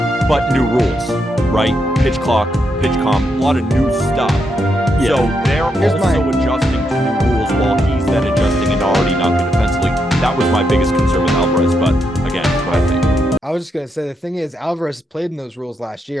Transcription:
Already playing: F3 A#3 D4 F5
0.21 A#1, kick, closed hi-hat
0.50 A#1 D4 F4 A#4, closed hi-hat
0.79 A#1, kick, snare, closed hi-hat
1.09 A#2 D5, open hi-hat
1.38 F1 C4 F4 G#4 C5, kick, closed hi-hat
1.67 F1, closed hi-hat
1.96 F1, kick, snare, closed hi-hat
2.25 F2, closed hi-hat
2.54 F1, kick, closed hi-hat
2.83 F1 C4 F4 G#4, closed hi-hat
3.13 F1, kick, snare, closed hi-hat
3.42 F2, open hi-hat
3.71 G1 G3 A#3 F4 G4 A#4 D5, kick, closed hi-hat
4.00 G1 F5, closed hi-hat
4.22 G5
4.29 G1 F5, kick, snare, clap, closed hi-hat
4.40 D#5
4.49 F5
4.58 G2 F5, closed hi-hat
4.87 G1, kick, closed hi-hat
5.16 G1 A#3 F4 A#4 G5, closed hi-hat
5.45 G1, kick, snare, clap, closed hi-hat
5.75 G2 E5, open hi-hat
6.04 C2 C4 D4 E4, kick, closed hi-hat
6.33 C2 E5, closed hi-hat
6.62 C2, kick, snare, clap, closed hi-hat
6.91 C3 G5, open hi-hat
7.20 C2 G5, kick, closed hi-hat, high tom
7.49 C2 C4 D4 G4 F5, closed hi-hat, mid tom
7.64 mid tom
7.78 C2 E5, kick, closed hi-hat, mid tom
8.08 C3 D5, floor tom, open hi-hat
8.22 floor tom
8.37 F1 F3 C4 F4 G#4 C5 D#5, kick, closed hi-hat, crash
8.51 closed hi-hat
8.66 F1, closed hi-hat
8.80 C4 F4 G#4 C5, closed hi-hat
8.95 F1 F5, snare, clap, closed hi-hat
9.10 closed hi-hat
9.24 F2, closed hi-hat
9.39 closed hi-hat
9.53 F1 F5, kick, closed hi-hat
9.68 closed hi-hat
9.82 F1, closed hi-hat
9.97 closed hi-hat
10.11 F1, snare, clap, closed hi-hat
10.26 closed hi-hat
10.41 F2 C4 F4 G#4 C5, open hi-hat
10.55 closed hi-hat
10.70 F1 C4 F4 G#4 C5, kick, closed hi-hat
10.84 closed hi-hat
10.99 F1, kick, closed hi-hat
11.13 C4 F4 G#4 C5, closed hi-hat
11.28 F1, snare, clap, closed hi-hat
11.43 closed hi-hat
11.57 F2, closed hi-hat
11.72 closed hi-hat
11.86 F1, kick, closed hi-hat
12.01 closed hi-hat
12.15 F1, closed hi-hat
12.30 closed hi-hat
12.44 F1 D5, snare, clap, closed hi-hat
12.59 closed hi-hat
12.73 F2 C4 F4 G#4 C5 D#5, kick, open hi-hat
12.88 closed hi-hat
13.03 C2 C3 G3 C4 D#4 G4 C5, kick, closed hi-hat
13.17 closed hi-hat
13.32 C2 D#5, closed hi-hat

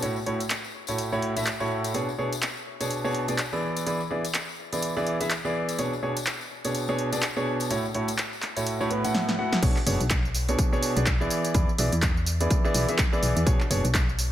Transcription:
0.02 A2 A3 E4 F#4 C#5, closed hi-hat, tambourine
0.16 tambourine
0.26 A2 A3 E4 F#4 C#5, closed hi-hat
0.40 closed hi-hat, tambourine
0.50 clap, closed hi-hat, tambourine
0.64 tambourine
0.87 A2 A3 E4 F#4 C#5, closed hi-hat, tambourine
0.98 closed hi-hat, tambourine
1.12 A2 A3 E4 F#4 C#5, tambourine
1.22 closed hi-hat
1.36 A2 A3 E4 F#4 E5, closed hi-hat, tambourine
1.46 clap, closed hi-hat, tambourine
1.60 A2 A3 E4 F#4 C#5, tambourine
1.84 closed hi-hat, tambourine
1.94 B2 B3 D4 G#4 C#5, closed hi-hat, tambourine
2.09 tambourine
2.18 B2 B3 D4 G#4 C#5
2.33 closed hi-hat, tambourine
2.42 clap, closed hi-hat, tambourine
2.57 tambourine
2.81 B2 B3 D4 G#4 C#5, closed hi-hat, tambourine
2.90 closed hi-hat, tambourine
3.04 B2 B3 D4 G#4 C#5, tambourine
3.15 closed hi-hat
3.28 B2 B3 D4 G#4 D5, closed hi-hat, tambourine
3.38 clap, closed hi-hat, tambourine
3.53 E3 B3 E4 G#4 D5, tambourine
3.77 closed hi-hat, tambourine
3.86 E3 B3 E4 G#4 D5, closed hi-hat, tambourine
4.01 tambourine
4.10 E3 B3 E4 G#4 D5
4.25 closed hi-hat, tambourine
4.34 clap, closed hi-hat, tambourine
4.49 tambourine
4.73 E3 B3 E4 G#4 D5, closed hi-hat, tambourine
4.82 closed hi-hat, tambourine
4.97 E3 B3 E4 G#4 D5, tambourine
5.07 closed hi-hat
5.21 E3 B3 E4 G#4 E5, closed hi-hat, tambourine
5.30 clap, closed hi-hat, tambourine
5.45 E3 B3 E4 G#4 D5, tambourine
5.69 closed hi-hat, tambourine
5.79 B2 B3 D4 G#4 C#5, closed hi-hat, tambourine
5.93 tambourine
6.03 B2 B3 D4 G#4 C#5
6.17 closed hi-hat, tambourine
6.26 clap, closed hi-hat, tambourine
6.41 tambourine
6.65 B2 B3 D4 G#4 C#5, closed hi-hat, tambourine
6.75 closed hi-hat, tambourine
6.88 B2 B3 D4 G#4 C#5, tambourine
6.99 closed hi-hat
7.12 B2 B3 D4 G#4 D5, closed hi-hat, tambourine
7.22 clap, closed hi-hat, tambourine
7.36 B2 B3 D4 G#4 C#5, tambourine
7.60 closed hi-hat, tambourine
7.70 A2 A3 E4 F#4 C#5, closed hi-hat, tambourine
7.85 tambourine
7.95 A2 A3 E4 F#4 C#5, closed hi-hat
8.08 closed hi-hat, tambourine
8.18 clap, closed hi-hat, tambourine
8.33 tambourine
8.42 clap, closed hi-hat
8.56 A2 A3 E4 F#4 C#5, closed hi-hat, tambourine
8.66 closed hi-hat, tambourine, swell
8.80 A2 A3 E4 F#4 C#5, tambourine
8.90 A2 A3 E4 F#4 B4, closed hi-hat
9.04 A2 A3 E4 F#4 F#5, closed hi-hat, tambourine
9.15 snare
9.29 snare
9.39 A3 E4 F#4 F#5
9.53 snare
9.62 B1 B2 B3 D4 G#4 C#5, kick, closed hi-hat, tambourine, crash
9.76 clap, tambourine
9.86 F#1 B2 B3 D4 G#4 C#5, open hi-hat, tambourine
10.00 B1, closed hi-hat, tambourine
10.10 kick, clap, closed hi-hat, tambourine
10.25 tambourine
10.35 open hi-hat, tambourine
10.49 B2 B3 D4 G#4 C#5, closed hi-hat, tambourine
10.59 kick, closed hi-hat, tambourine
10.73 B2 B3 D4 G#4 C#5, tambourine
10.83 open hi-hat, tambourine
10.96 B1 B2 B3 D4 G#4 D5, closed hi-hat, tambourine
11.06 kick, clap, closed hi-hat, tambourine
11.21 E3 B3 E4 G#4 D5, tambourine
11.30 open hi-hat, tambourine
11.45 closed hi-hat, tambourine
11.54 E2 E3 B3 E4 G#4 D5, kick, closed hi-hat, tambourine
11.69 tambourine
11.78 B1 E3 B3 E4 G#4 D5, open hi-hat, tambourine
11.92 E2, closed hi-hat, tambourine
12.02 kick, clap, closed hi-hat, tambourine
12.17 tambourine
12.26 open hi-hat, tambourine
12.41 E3 B3 E4 G#4 D5, closed hi-hat, tambourine
12.51 kick, closed hi-hat, tambourine
12.65 E3 B3 E4 G#4 D5, tambourine
12.74 B1, open hi-hat, tambourine
12.89 E3 B3 E4 G#4 E5, closed hi-hat, tambourine
12.98 kick, clap, closed hi-hat, tambourine
13.13 E3 B3 E4 G#4 D5, tambourine
13.22 B1, open hi-hat, tambourine
13.36 E2, closed hi-hat, tambourine
13.46 B1 B2 B3 D4 G#4 C#5, kick, closed hi-hat, tambourine
13.60 clap, tambourine
13.70 F#1 B2 B3 D4 G#4 C#5, open hi-hat, tambourine
13.84 B1, closed hi-hat, tambourine
13.94 kick, clap, closed hi-hat, tambourine
14.09 tambourine
14.19 open hi-hat, tambourine

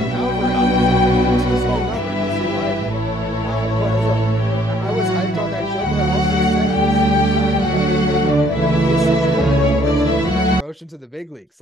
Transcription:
Already playing: B4 E5
0.11 B1 B2 F#3 D4 F#4 B4 G5
1.47 F#5
1.93 G1 G2 E3 E4 G4 B4 E5
2.90 A1 A2 E3 E4 A4 C#5
3.91 A4
4.39 G4
4.85 F#3 F#4 F#5
5.35 E3 E4 E5
5.58 G3 G4 G5
5.81 D2 F#3 F#4 F#5
6.27 A3 D4
6.70 D2 G3 G4 G5
7.16 A3 D4
7.61 D2 F#3 F#4 F#5
8.06 A3 D4
8.28 D3 D4 D5
8.49 C#2 E3 A3 E4 E5
8.94 A3 E4
9.38 C#2 C#3 C#4 C#5
9.83 D3 A3 D4 E4 D5
10.05 E3 E4 E5
10.25 C#2 F#3 F#4 F#5

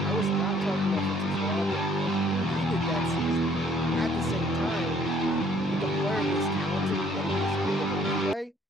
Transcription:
Already playing: G2 D3 G3
0.20 G2 D3 G3
0.57 D3 G3
0.95 G2 D3 G3
1.34 D3 G3
1.69 G2 D3 G3
2.06 D3 G3
2.42 E2 B2 E3
2.81 B2 E3
3.18 E2 B2 E3
3.55 B2 E3
3.92 E2 B2 E3
4.29 B2 E3
4.67 E2 B2 E3
5.04 B2 E3
5.40 G2 D3 G3
5.79 D3 G3
6.15 G2 D3 G3
6.54 D3 G3
6.91 G2 D3 G3
7.28 D3 G3
7.65 G2 D3 G3
8.03 D3 G3

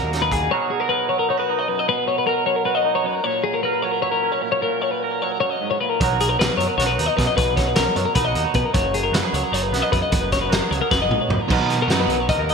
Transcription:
Already playing: B2 F#3 D#4 F#4 A#4
0.02 D#2
0.12 D#4 F#4, snare, closed hi-hat
0.22 B4
0.32 F#2 G#4, kick, closed hi-hat
0.51 B2 F#3 D#4 F#4 A#4 C#5
0.70 G#4
0.80 A#4
0.89 A#4 B4
1.09 F#3 C#5
1.19 A#4
1.29 D#4 C#5
1.37 F#4 B4
1.50 D#4
1.59 D#5
1.68 F#2 B4
1.79 D#5
1.88 B2 B4
2.08 C#5
2.18 B4
2.27 A#4
2.46 F#3 C#5
2.56 A#4
2.65 F#4 B4
2.75 D#5
2.85 D#4
2.95 C#5
3.04 F#2 B4
3.15 A#4
3.24 A#2 C#5
3.44 G#4
3.54 A#4
3.63 A#4 B4
3.82 F#3 C#5
3.92 A#4
4.02 E4 C#5
4.12 A#4
4.23 C#4
4.32 C#5
4.42 A#2 A#4
4.52 C#5
4.62 A#2 A#4
4.82 C#5
4.91 B4
5.03 A#4
5.22 F#3 C#5
5.32 A#4
5.40 F#2 C#5
5.50 D#5
5.61 G#2
5.71 C#5
5.81 A#2 B4
5.90 A#4
6.00 B1 B2 F#3 D#4 F#4 A#4 C#5, kick, closed hi-hat
6.20 G#4, closed hi-hat
6.29 A#4
6.39 B1 A#4 B4, snare, closed hi-hat
6.57 F#2 F#3 C#5, closed hi-hat
6.68 A#4
6.78 B1 F#4 C#5, snare, closed hi-hat
6.87 B4
6.98 D#2 D#4, closed hi-hat
7.06 D#5
7.17 F#2 B2 B4, kick, snare, closed hi-hat
7.27 D#5
7.36 B1 B2 B4, kick, closed hi-hat
7.56 C#5, kick, snare, closed hi-hat
7.68 B4
7.76 B1 A#4, snare, closed hi-hat
7.96 F#2 F#3 C#5, closed hi-hat
8.06 A#4
8.15 B1 D#4 B4, kick, closed hi-hat
8.25 F#4 D#5
8.35 D#2 D#4, closed hi-hat
8.44 C#5
8.54 F#2 B2 B4, kick, closed hi-hat
8.65 A#4
8.74 F#1 F#2 C#5, kick, closed hi-hat
8.94 G#4, closed hi-hat
9.03 A#4
9.12 F#1 F#4 B4, snare, closed hi-hat
9.23 G#4
9.32 C#2 F#3 C#5, closed hi-hat
9.43 A#4
9.52 F#1 D#4 C#5, closed hi-hat
9.63 B4
9.72 B1 B3, snare, closed hi-hat
9.82 D#5
9.92 F#2 C#3 B4, kick, closed hi-hat
10.02 D#5
10.12 F#1 F#2 B4, kick, closed hi-hat
10.32 C#5, kick, snare, closed hi-hat
10.41 B4
10.50 F#1 F#4 A#4, snare, closed hi-hat
10.61 G#4
10.70 C#2 F#3 C#5, closed hi-hat
10.81 A#4
10.91 F#1 F#2 B4, kick, snare
11.02 D#5
11.09 B1 G#2, mid tom
11.22 C#5
11.29 F#2 A#2 B4, floor tom
11.41 A#4
11.48 B1 B2 D#3 F#3 B3 D#4 F#4 B4, kick, crash
11.53 A#4
11.59 B2
11.70 D#4 G#4, closed hi-hat
11.81 F#4 A#4
11.87 F#2 D#3 F#3 B3 D#4, snare, closed hi-hat
11.92 D#4 B4
12.00 B4
12.08 B1 F#3, closed hi-hat
12.20 C#5
12.29 A#4 D#5, kick, closed hi-hat
12.37 D#2 A#4
12.49 D#4 D#5, closed hi-hat

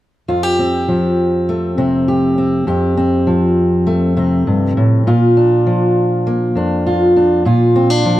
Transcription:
0.28 F2 F4
0.43 G4
0.59 C4
0.88 F3
1.49 A3
1.77 C3 C4
2.08 G4
2.38 C4
2.67 F2 G4
2.97 C4
3.27 F3
3.87 A3
4.17 C3 C4
4.47 G2
4.77 A2
5.07 A#2 F4
5.37 D4
5.66 F3
6.27 A#3
6.55 F2 D4
6.86 F4
7.16 D4
7.45 A#2 F4
7.76 C4
7.90 D4
8.05 F3

